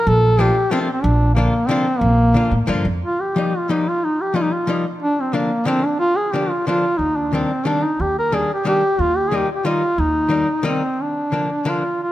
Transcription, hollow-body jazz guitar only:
0.39 F3 A3 A#3 D4 F4
0.71 F3 A3 A#3 D4 F4
1.36 D3 F3 A#3 D4 F4
1.69 D3 F3 A#3 D4 F4
2.34 D3 F3 A#3 D4 F4
2.67 D3 F3 A#3 D4 F4
3.36 F3 G3 A#3 D#4
3.69 F3 G3 A#3 D#4
4.34 F3 G3 A#3 D#4
4.67 F3 G3 A#3 D#4
5.33 D3 F3 A#3 D4
5.65 D3 F3 A#3 D4
6.33 D3 F3 A#3 D4
6.67 D3 F3 A#3 D4
7.33 D#3 G3 A#3 D4
7.65 D#3 G3 A#3 D4
8.32 D#3 G3 A#3 D4
8.65 D#3 G3 A#3 D4
9.31 D#3 G3 A#3 D#4
9.65 D#3 G3 A#3 D#4
10.29 D#3 G3 A#3 D#4
10.63 D#3 G3 A#3 D#4
11.32 D3 F3 A#3 D4
11.65 D3 F3 A#3 D4

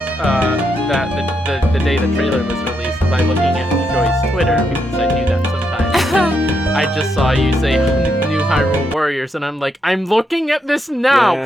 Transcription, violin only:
Already playing: D#5
0.25 D#5
0.59 F5
0.77 G#5
2.16 D5
2.68 D#5
3.03 D#5
3.37 F5
3.55 A5
4.93 C5
5.45 D5
5.78 D5
6.13 D#5
6.31 G5
7.72 C5
8.24 D5
8.59 C5
8.76 A4

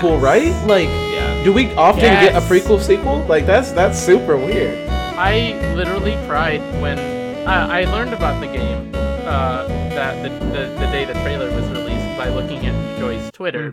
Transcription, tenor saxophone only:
Already playing: F#4
0.09 E4
0.45 E4
0.68 G#4
2.15 E4
2.28 E4
2.52 C#4
2.65 C#4
2.88 E4
3.04 C#4
3.25 B3
3.63 C#4
3.77 B3
4.01 B3
4.37 D4
4.51 D4
4.88 F#4
5.11 E4
5.25 E4
5.49 C#4
5.63 C#4
5.85 E4
5.99 C#4
6.21 B3
6.59 C#4
6.72 B3
6.96 B3
7.33 D4
7.47 D4
7.86 F#4
8.06 E4
8.20 E4
8.44 C#4
8.57 C#4
8.93 C#4
9.17 B3
9.55 C#4
9.69 B3
9.90 B3
10.27 D4
10.40 D4
10.77 F#4
11.00 E4
11.14 E4
11.37 D4
11.75 D4
11.89 E4
12.25 D4
12.48 D4
12.56 E4
12.62 C#4

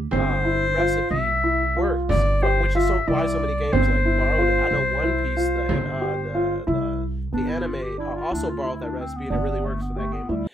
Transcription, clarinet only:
0.12 C5
1.11 E5
2.10 D5
2.43 C5
2.75 E5
3.08 D5
3.72 C5
7.33 D4
7.48 E4
7.65 F4
7.82 G4
7.99 E4
8.16 F4
8.33 D4
8.49 F4
8.66 E4
8.83 D4
9.00 C4
9.16 B3
9.32 B3
9.49 B3
9.65 A3
9.82 B3
9.97 A3
10.13 B3
10.30 G3

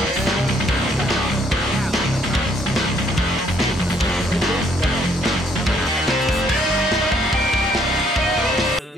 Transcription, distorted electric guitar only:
0.07 muted distorted electric guitar stroke
0.17 C2
0.27 F#2
0.37 C2
0.49 C2
0.60 C2
0.69 C2
0.90 C2
1.00 C2
1.09 C#2
1.30 C2
1.52 C2
1.73 C2
1.94 C#2
2.04 C2
2.24 C2
2.34 D#2
2.45 C2
2.66 C2
2.76 C2
2.88 C2
2.98 C2
3.08 C2
3.18 F2
3.38 muted distorted electric guitar stroke
3.48 F2
3.59 B2
3.69 F2
3.80 F2
3.90 F2
4.00 F2
4.20 F2
4.32 F2
4.42 F#2
4.61 F2
4.83 F2
5.04 F2
5.24 F#2
5.37 F2
5.56 F2
5.67 G#2
5.77 F2
5.88 D#3
6.08 C3
6.28 F2
6.48 G3 D#4
6.56 G3 D#4
6.63 G3 D#4
6.71 G3 D#4
6.78 G3 D#4
6.85 G3 D#4
6.93 G3 D#4
7.02 G3 D#4
7.09 G3 D#4
7.16 G3 D#4
7.24 G3 D#4
7.30 G3 D#4
7.38 G3 D#4
7.46 G3 D#4
7.53 G3 D#4
7.61 G3 D#4
7.70 G3 D#4
7.77 G3 D#4
7.83 G3 D#4
7.90 G3 D#4
7.99 G3 D#4
8.06 G3 D#4
8.15 G3 D#4
8.23 G3 D#4
8.30 G3 D#4
8.38 G3 D#4
8.46 G3 D#4
8.52 G3 D#4
8.61 G3 D#4
8.68 G3 D#4
8.76 G3

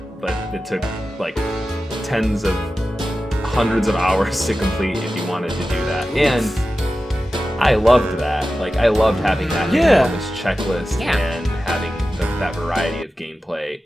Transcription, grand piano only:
Already playing: G#3 B3 C#4
0.28 F#5
0.77 D#5
0.83 G#3 B3 C#4 E5
1.36 A3 C#4 E4 G#4 A4
1.90 A3 C#4 E4 G#4 A4
2.45 A3 C#4 E4 G#4 B4
2.76 A3 C#4 E4 G#4 B4
2.98 A3 C#4 E4 G#4 A4
3.53 A3 C4 E4 G#4 A4
3.60 C#4
4.08 A3 C#4 E4 G#4 B4
4.61 A3 C#4 E4 G#4 A4
4.94 A3 C#4 E4 G#4 A4
5.16 A3 C#4 E4 G#4 A4
5.69 A3 C#4 F#4 A4 C#5
6.24 A3 C#4 F#4 A4 C#5
6.78 A3 C#4 F#4 A4 B4
7.32 A3 C#4 F#4 A4 B4
7.87 A3 C#4 F#4 A4 C#5
8.40 A3 C#4 F#4 A4 D5
8.49 D#5
8.96 A3 C#4 F#4 A4 E5
9.50 A3 C#4 F#4 A4 C#5
9.82 G#3 B3 D#4 G#4 A4
9.90 B4
10.58 G#3 B3 D#4 G#4 B4
11.13 G#3 B3 D#4 G#4 B4
11.67 G#3 B3 D#4 G#4 B4
12.22 G#3 B3 D#4 G#4 B4
12.76 G#3 B3 D#4 G#4 C#5

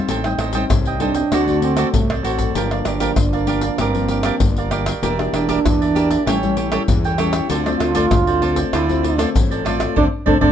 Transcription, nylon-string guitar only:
Already playing: G3 C4 D#4
0.08 A2
0.24 G3 C4 D#4
0.53 G3 C4 D#4
0.69 A2
1.00 G3 C4 D#4
1.31 D3 A3 C4 F#4
1.47 A3 C4 F#4
1.75 A3 C4 F#4
1.92 A2
2.23 A3 C4 F#4
2.55 G2 F3 A#3 D4
2.71 F3 A#3 D4
3.00 F3 A#3 D4
3.17 D3
3.46 F3 A#3 D4
3.78 G2
3.94 F3 A#3 D4
4.24 F3 A#3 D4
4.42 D3
4.71 F3 A#3 D4
5.03 E3 A#3 D4 G4
5.18 A#3 D4 G4
5.47 A#3 D4 G4
5.64 E3
5.95 A#3 D4 G4
6.27 A2 G3 C#4 E4
6.43 G3 C#4 E4
6.72 G3 C#4 E4
6.88 E3
7.18 G3 C#4 E4
7.50 D3 A3 C4 F4
7.66 A3 C4 F4
7.95 A3 C4 F4
8.12 A2
8.41 A3 C4 F4
8.74 D3
8.88 A3 C4 F4
9.17 A3 C4 F4
9.36 A2
9.66 A3 C4 F4
9.97 A3 C4 D4
10.26 A3 C4 D4
10.41 A3 C4 D4

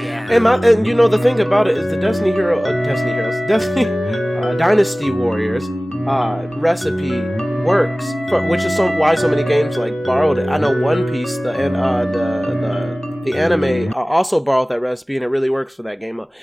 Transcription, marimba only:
Already playing: D4
0.28 F#4
0.56 E4
0.86 D4
1.16 D4
1.46 C#4
1.75 F#4
2.05 E4
2.36 D4
2.65 F#4
2.94 D4
3.24 F#4
3.54 F#4
3.84 G#4
4.14 F#4
4.43 E4
4.73 D4
5.03 C#4
5.32 D4
5.62 C#4
5.92 D4
6.21 E4
6.52 D4
6.81 F#4
7.10 E4
7.40 D4
7.69 D4
7.99 C#4
8.28 F#4
8.59 E4
8.87 D4
9.17 F#4
9.46 D4
9.75 F#4
10.05 F#4
10.36 G#4
10.65 F#4
10.94 E4
11.24 D4
11.55 C#4
11.85 D4
12.14 C#4
12.44 D4
12.73 E4
13.03 D4
13.32 F#4
13.62 E4

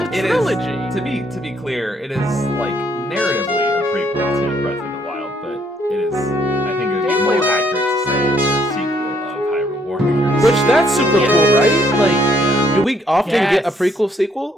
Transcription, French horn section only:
0.11 D#3 B3
2.15 C#4
2.48 F4
3.48 G#4
4.15 F4
4.80 C#4
5.12 D#4
5.45 F4
5.78 G#4
6.11 F#4
8.06 F4
8.70 D#4
9.35 G#4
9.67 F#4
9.99 F4
10.31 D#4
10.63 F4
10.95 F#4
11.27 G#4
11.92 F4
12.56 D#4

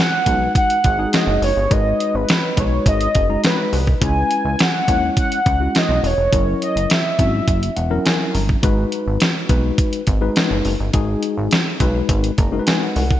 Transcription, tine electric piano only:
0.26 G#3 D#4 F#4 B4
0.98 G#3 D#4 F#4 G#4
1.70 G#3 D#4 F#4 B4
2.57 G#3 D#4 F#4 B4
3.29 G#3 D#4 F#4 A#5
4.01 G#3 C#4 E4 B4
4.88 G#3 C#4 E4 C#5
5.60 G#3 C#4 E4 F#4
6.32 F#3 C#4 E4 A#4
7.19 F#3 C#4 E4 F#4
7.76 F#5
7.90 F#3 C#4 E4 A#4
8.05 G#5
8.34 A#5
8.63 G#3 D#4 F#4 B4
9.49 G#3 D#4 F#4 B4
10.21 G#3 D#4 F#4 B4
10.93 G#3 D#4 F#4 G#4
11.80 G#3 D#4 F#4 B4
12.38 A#5
12.52 G#3 D#4 F#4 A#4
12.59 B4
12.67 G#5
12.82 F#5
12.96 F#5

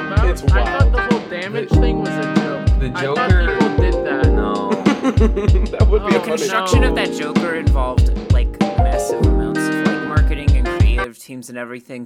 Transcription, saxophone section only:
Already playing: D#3 D#4
0.65 F3 F4
0.97 G3 G4
2.04 D#3 D#4
3.16 F3 F4
3.47 G3 G4
9.55 D#3 D#4
10.65 F3 F4
10.97 G3 G4

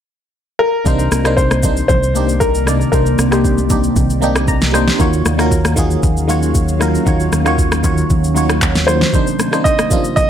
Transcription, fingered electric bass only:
0.86 C2
1.12 C2
1.89 C2
2.93 C2
3.19 C2
3.96 C2
5.00 D#2
5.26 D#2
6.03 D#2
7.07 D#2
7.33 D#2
8.10 D#2

